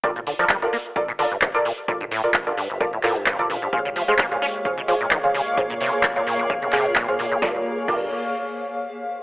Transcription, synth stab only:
X:1
M:4/4
L:1/16
Q:"Swing 16ths" 1/4=130
K:Bblyd
V:1 name="Synth stab"
[FABd] z2 [FABd] z [FABd] z2 [FABd] z [FABd] z2 [FABd] z2 | [FABd] z2 [FABd] z [FABd] z2 [FABd] z [FABd] z2 [FABd] z2 | [_Ac_df] z2 [Acdf] z [Acdf] z2 [Acdf] z [Acdf] z2 [Acdf] z2 | [_Ac_df] z2 [Acdf] z [Acdf] z2 [Acdf] z [Acdf] z2 [Acdf] z2 |
[FABd] z3 [FABd]2 z8 z2 |]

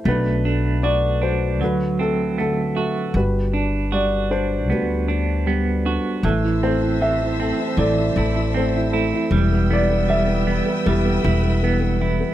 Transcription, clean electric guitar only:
X:1
M:4/4
L:1/8
Q:1/4=78
K:Ador
V:1 name="Clean electric guitar"
A, D F D F, C A, F | z D F D B, D B, F | E, C E, C E, E C E | G, B, G, B, G, E B, E |]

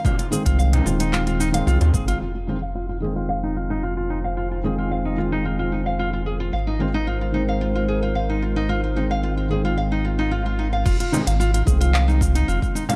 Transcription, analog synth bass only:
X:1
M:4/4
L:1/16
Q:1/4=111
K:Fm
V:1 name="Analog synth bass" clef=bass
z3 C,,3 E,,,6 C,, E,, A,,,2 | F,,,16- | F,,,16 | A,,,16- |
A,,,16 | F,,, z2 A,,,3 C,,6 F,,, z3 |]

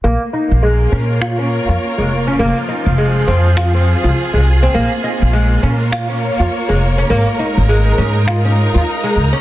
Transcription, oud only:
X:1
M:4/4
L:1/16
Q:"Swing 16ths" 1/4=102
K:Bbm
V:1 name="Oud"
B, z E z A,2 D z F D z F z A, z D | B, z E z A,2 C z F C z F z A, z C | B, z E z A,2 D z F D z F z A, z D | B, z E z A,2 D z F D z F z A, z D |]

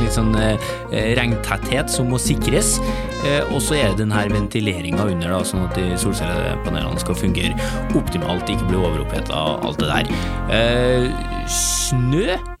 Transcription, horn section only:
X:1
M:4/4
L:1/8
Q:1/4=191
K:Fm
V:1 name="Horn section"
[FA] [Ac]2 [Fc]2 z3 | [EA] [FA] [EG] [DF]2 z [DF] [FA]- | [FA] [Ac]2 [Fc]2 [GB]2 [Ac] | [EAc] z [EAc] [EAc] z3 [DFB] |
z8 | z8 | z8 | z8 |
z8 | z8 |]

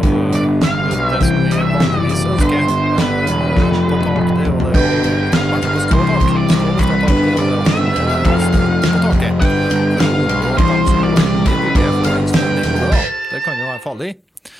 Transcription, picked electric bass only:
X:1
M:4/4
L:1/8
Q:1/4=103
K:Gmix
V:1 name="Picked electric bass" clef=bass
G,,, G,,, G,,, B,,, C,, C,, ^F,,,2 | G,,, G,,, G,,, E,,, F,,, F,,, F,,,2 | G,,, G,,, G,,, G,,, C,, C,, C,, C,, | G,,, G,,, G,,, E,,, F,,, F,,, F,,, F,,, |
G,,, G,,, G,,, B,,, C,, C,, C,, A,,, | G,,, G,,, G,,, E,,, z4 |]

